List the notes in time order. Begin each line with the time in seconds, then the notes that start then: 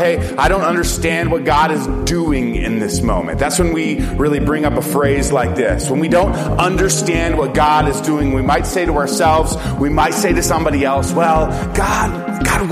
0.04 F3 C4 G#4 F5, closed hi-hat
0.17 F1 G#3, closed hi-hat
0.30 C4, closed hi-hat
0.44 F1 F4, closed hi-hat
0.57 F3, closed hi-hat
0.70 G#3, closed hi-hat
0.83 F1 C4, closed hi-hat
0.96 F1 F4, closed hi-hat
1.09 F3, closed hi-hat
1.22 C2 G#3, closed hi-hat
1.36 C4, closed hi-hat
1.49 F1 F4, closed hi-hat
1.62 F3, closed hi-hat
1.75 G#3, closed hi-hat
1.88 F1 C4, closed hi-hat
2.01 F1 F4, closed hi-hat
2.15 F3, closed hi-hat
2.28 F1 G#3, closed hi-hat
2.41 C4, closed hi-hat
2.54 F1 F4, closed hi-hat
2.67 F3, closed hi-hat
2.80 G#3, closed hi-hat
2.93 F1 C4, closed hi-hat
3.07 F1 F4, closed hi-hat
3.20 F3, closed hi-hat
3.33 F1 G#3, closed hi-hat
3.46 C4, closed hi-hat
3.59 F1 F4, closed hi-hat
3.72 F3, closed hi-hat
3.85 G#3, closed hi-hat
3.98 F1 C4, closed hi-hat
4.11 F1 F4, closed hi-hat
4.25 D3 D4 A#4, closed hi-hat
4.38 A#1 F3, closed hi-hat
4.51 A#3, closed hi-hat
4.64 A#1 D4, closed hi-hat
4.77 D3, closed hi-hat
4.90 F3, closed hi-hat
5.03 A#1 A#3, closed hi-hat
5.17 A#1 D4, closed hi-hat
5.30 D3, closed hi-hat
5.43 F2 F3, closed hi-hat
5.56 A#3, closed hi-hat
5.70 A#1 D4, closed hi-hat
5.83 D3, closed hi-hat
5.96 F3, closed hi-hat
6.09 A#1 A#3, closed hi-hat
6.22 A#1 D4, closed hi-hat
6.35 D#3 C4 G#4 D#5, closed hi-hat
6.48 G#1 G#3, closed hi-hat
6.62 C4, closed hi-hat
6.75 G#1 D#4, closed hi-hat
6.88 D#3, closed hi-hat
7.01 G#3, closed hi-hat
7.14 G#1 C4, closed hi-hat
7.28 G#1 D#4, closed hi-hat
7.41 D#3, closed hi-hat
7.54 G#1 G#3, closed hi-hat
7.67 C4, closed hi-hat
7.80 G#1 D#3, closed hi-hat
7.94 G#3, closed hi-hat
8.07 D#4, closed hi-hat
8.20 G#1 C4, closed hi-hat
8.33 G#1 G#4, closed hi-hat
8.46 F3 C4 F5, kick, closed hi-hat
8.59 F1 G#3, closed hi-hat
8.72 C4, closed hi-hat
8.86 F1 F4, closed hi-hat
8.99 F3, closed hi-hat
9.12 G#3, closed hi-hat
9.25 F1 C4, closed hi-hat
9.38 F1 F4, closed hi-hat
9.51 F3, kick, closed hi-hat
9.65 C2 G#3, closed hi-hat
9.78 C4, kick, closed hi-hat
9.91 F1 F4, closed hi-hat
10.04 F3, closed hi-hat
10.17 G#3, closed hi-hat
10.30 F1 C4, closed hi-hat
10.44 F1 F4, closed hi-hat
10.57 F3, kick, closed hi-hat
10.70 F1 G#3, closed hi-hat
10.83 C4, closed hi-hat
10.96 F1 F4, closed hi-hat
11.09 F3, closed hi-hat
11.22 G#3, closed hi-hat
11.35 F1 C4, closed hi-hat
11.49 F1 F4, closed hi-hat
11.62 F3, kick, closed hi-hat
11.75 F1 G#3, closed hi-hat
11.88 C4, kick, closed hi-hat
12.01 F1 F4, closed hi-hat
12.15 F3, closed hi-hat
12.28 G#3, closed hi-hat
12.41 F1 C4, closed hi-hat
12.54 F1 F4, closed hi-hat